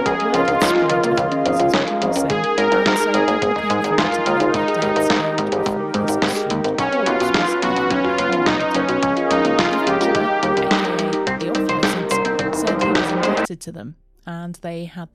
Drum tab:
HH |xxxxx-xxxxxxxxxx|xxxxx-xxx-xxxxxx|xxxxx-xxx-xxxxxx|xxxxx-xxx-xxxxxx|
SD |----oo------o---|----o-------o---|----o-------o---|----o-------o---|
T2 |----------o-----|---------o--o---|----------o-----|---------o--o---|
BD |o---o---o---o---|o---o---o---o---|o---o---o---o---|o---o---o---o---|

HH |xxxxxxxxx-xxxxxx|xxxxx-xxx-xxxxxx|
SD |----o-------o---|----o-------o---|
T2 |----------o-----|---------o--o---|
BD |o---o---o-------|o---o---o---o---|